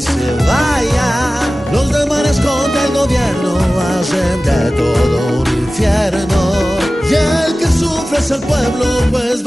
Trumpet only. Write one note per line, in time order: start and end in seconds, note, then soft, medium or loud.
0.15 0.40 F#5 medium
0.38 0.62 E5 loud
0.60 0.84 B4 loud
0.85 1.11 C#5 loud
1.10 1.32 D#5 medium
1.31 2.00 C#5 medium
2.36 2.60 E5 loud
2.64 2.87 D#5 loud
2.85 3.07 C#5 medium
3.05 3.34 B4 medium
3.33 3.54 C#5 medium
3.54 3.62 D#5 medium
3.60 3.70 E5 medium
3.69 4.00 D#5 medium
4.19 4.51 B4 medium
4.50 4.71 A#4 medium
4.70 5.18 G#4 medium
5.17 5.36 F#4 medium
5.37 5.89 E4 medium
6.52 6.83 B4 loud
6.81 7.02 A#4 medium
7.00 7.22 G#4 medium
7.23 7.33 G#4 medium
7.44 7.68 F#4 medium
7.66 8.23 E4 medium
8.82 9.09 B4 medium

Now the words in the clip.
se vaya. Los demás contra el gobierno hacen de todo un infierno. Y el que sufre es el pueblo, pues